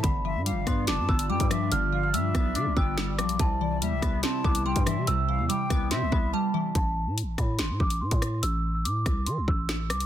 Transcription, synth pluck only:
X:1
M:4/4
L:1/8
Q:1/4=143
K:Am
V:1 name="Synth pluck" clef=bass
D, F, G, B, D B, G, F, | D, F, G, B, D B, G, F, | C, E, G, B, C B, G, E, | C, E, G, B, C B, G, E, |
z8 | z8 |]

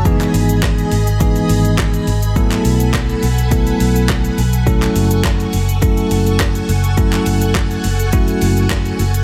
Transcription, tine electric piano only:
X:1
M:4/4
L:1/8
Q:1/4=104
K:F#dor
V:1 name="Tine electric piano"
[E,G,B,DG]3 z [E,G,B,DG]3 z | [F,A,B,EA]3 z [F,A,B,EA]3 z | [F,A,CEA]3 z [F,A,CEA]3 z | [F,A,CEA]3 z [F,A,CEF]3 z |]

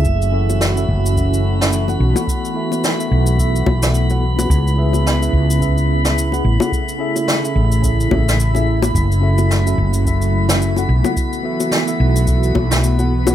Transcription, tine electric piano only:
X:1
M:4/4
L:1/16
Q:"Swing 16ths" 1/4=108
K:F#m
V:1 name="Tine electric piano"
z2 [CEFAe]3 [CEFAe]3 [CEFAe]3 [CEFAe]2 [CEFAf] z [B,EFAf]- | [B,EFAf]2 [B,EFAe]3 [B,EFAe]3 [B,EFAe]3 [B,EFAe]2 [B,EFAf] z [CEGBf]- | [CEGBf]2 [CEGBe]3 [CEGBe]3 [CEGBe]3 [CEGBe]2 [CEGBf] z [CEGAf]- | [CEGAf]2 [CEGAe]3 [CEGAe]3 [CEGAe]2 [CEGAe]2 z [CEGAe]2 z |
z2 [CEFAe]3 [CEFAe]3 [CEFAe]3 [CEFAe]2 [CEFAf] z [B,EFAf]- | [B,EFAf]2 [B,EFAe]3 [B,EFAe]3 [B,EFAe]3 [B,EFAe]2 [B,EFAf] z [CEGBf] |]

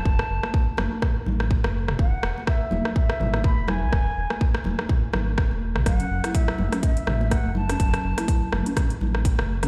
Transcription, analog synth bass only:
X:1
M:4/4
L:1/16
Q:"Swing 16ths" 1/4=124
K:F#m
V:1 name="Analog synth bass" clef=bass
F,,, z F,,, z3 F,,, z3 A,,,3 F,,,2 E,,, | E,,, z E,,, z3 E,,, z3 G,,,3 E,,,2 B,,, | E,,, z E,,, z3 E,,, z3 G,,,3 E,,,2 B,,, | F,,, z F,,, z3 F,,, z3 A,,,3 F,,,2 E,,, |
F,,, z F,,, z3 F,,, z3 A,,,3 F,,,2 E,,, |]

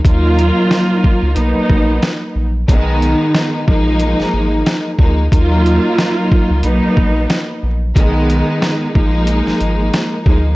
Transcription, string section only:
X:1
M:4/4
L:1/8
Q:"Swing 16ths" 1/4=91
K:Ebm
V:1 name="String section"
[G,B,EF]4 [^F,^A,=B,^D]3 z | [E,A,CE]3 [F,A,B,E]4 [F,A,B,E] | [G,B,EF]4 [^F,^A,=B,^D]3 z | [E,A,CE]3 [F,A,B,E]4 [F,A,B,E] |]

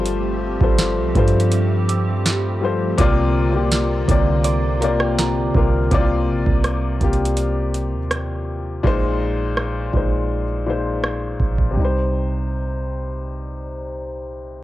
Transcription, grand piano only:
X:1
M:4/4
L:1/16
Q:1/4=82
K:Cm
V:1 name="Grand piano"
[G,F=Ac]2 z [G,FAc]2 z [G,FAc]4- [G,FAc] z3 [G,FAc] z | [C,B,Fd]2 z [C,B,FG]2 z [C,B,Fd]3 z [C,B,Fd]3 z [C,B,FB] z | [C,B,=EFd]4 z2 [C,B,FG]4- [C,B,FG] z4 z | [B,,A,Ec]4 z2 [B,,A,Ec]3 z [B,,A,Ec]4 z2 |
[C,G,Ec]16 |]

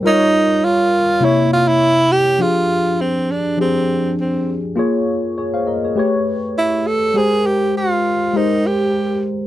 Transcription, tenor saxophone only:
X:1
M:4/4
L:1/16
Q:"Swing 16ths" 1/4=101
K:Ablyd
V:1 name="Tenor saxophone"
E4 F4 =E2 F E3 G2 | F4 C2 D2 C4 C3 z | z12 =E2 =A2 | A2 G2 F4 E2 G4 z2 |]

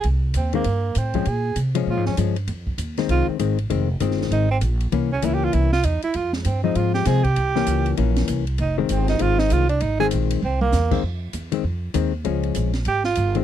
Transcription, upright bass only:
X:1
M:4/4
L:1/8
Q:"Swing" 1/4=197
K:Fm
V:1 name="Upright bass" clef=bass
C,,2 E,,2 G,,2 =A,,2 | B,,2 C,2 (3B,, A,, F,, G,,2 | F,,2 E,,2 C,, z A,,,2 | F,,,2 G,,,2 A,,,2 B,,,2 |
C,,2 D,,2 C,,2 =E,, z | F,,2 G,,2 A,,2 C,2 | C,,2 D,,2 B,,,2 C,,2 | F,,,2 G,,,2 A,,,2 C,,2 |
A,,,2 B,,,2 C,,2 =E,,2 | F,,2 =E,,2 F,,2 _E,,2 | D,,2 B,,,2 A,,,2 G,,,2 |]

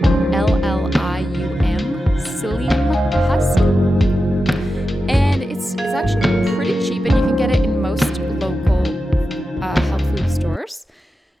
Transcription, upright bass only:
X:1
M:4/4
L:1/16
Q:"Swing 16ths" 1/4=68
K:Db
V:1 name="Upright bass" clef=bass
D,,6- D,, D,, z3 C,, D,,2 F,,,2 | G,,,6- G,,, G,,, z3 A,,,2 z3 | D,,6- D,, D,, z3 C,, D,,2 F,,,2 |]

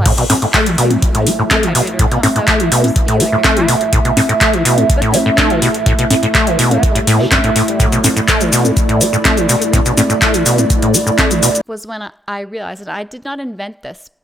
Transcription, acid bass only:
X:1
M:4/4
L:1/16
Q:1/4=124
K:C
V:1 name="Acid bass" clef=bass
A,, B,, A,, A,, A, E, B,, A,, z A,, A, A,, A, E, B,, z | A,, B,, A,, A,, A, E, B,, A,, z A,, A, A,, A, E, B,, z | A,, B,, A,, A,, A, E, B,, A,, z A,, A, A,, A, E, B,, z | A,, B,, A,, A,, A, E, B,, A,, z A,, A,, C, G,, A,, A,, z |
A,, B,, A,, A,, A, E, B,, A,, z A,, A, A,, A, E, B,, z | A,, B,, A,, A,, A, E, B,, A,, z A,, A, A,, A, E, B,, z |]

